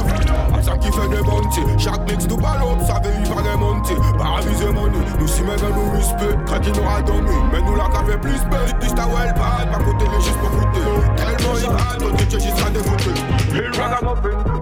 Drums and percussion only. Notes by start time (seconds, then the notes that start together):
11.40 kick, clap, closed hi-hat
11.60 closed hi-hat
11.80 kick, clap, closed hi-hat
11.90 closed hi-hat
12.00 closed hi-hat
12.20 kick, clap, closed hi-hat
12.40 closed hi-hat
12.60 kick, clap, closed hi-hat
12.80 closed hi-hat
12.83 closed hi-hat
12.86 closed hi-hat
13.00 kick, clap, closed hi-hat
13.20 closed hi-hat
13.40 kick, clap, closed hi-hat
13.50 closed hi-hat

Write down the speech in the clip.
A ça qui fait des Chaque mix nous ballot, ça veut y paraît monter Pas amuser money, nous si méga nous respect Quand il nous a donné, mais nous la fait plus bête Dis ta well bad, pas côté les juste pour coûter Tellement il bad, ton DJ jusqu'à dégoûter Real ragamuffin,